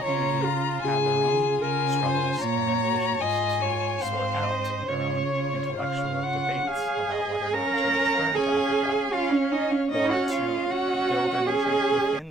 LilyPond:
<<
  \new Staff \with { instrumentName = "Violin" } { \time 3/4 \key des \major \tempo 4 = 75 bes''4 aes''4 aes''4 | bes''4 aes''4 f''8 ees''8 | des''2~ des''8 r8 | aes''16 f''16 aes''16 f''16 aes''16 f''16 aes''16 f''16 aes''16 f''16 aes''16 f''16 |
des''16 ees''16 des''16 ees''16 des''16 ees''16 des''16 ees''16 des''16 ees''16 des''16 ees''16 | }
  \new Staff \with { instrumentName = "Viola" } { \time 3/4 \key des \major des''8 f'8 aes'4 bes'8 c''8 | des''4 ees''8 des''8 c''4 | des''4 f''8 ges''8 f''8 ees''8 | des'4 des'4 des'4 |
des'4 des'4 des'4 | }
  \new Staff \with { instrumentName = "Violin" } { \time 3/4 \key des \major f'8 f'4 f'4 f'8 | r8 ges'8 f'8 f'8 c'8 c'8 | f'8 f'4 f'8 aes''4 | bes''4 aes''4 f''16 des''16 ees''16 des''16 |
ees''16 ges''16 f''8 ges''4 aes''4 | }
  \new Staff \with { instrumentName = "Cello" } { \time 3/4 \key des \major des4 des4 des4 | bes,4 aes,4 aes,4 | des4 des4 aes'4 | bes'4 aes'4 f'16 des'16 ees'16 des'16 |
ees'16 ges'16 f'8 ges'4 aes'4 | }
>>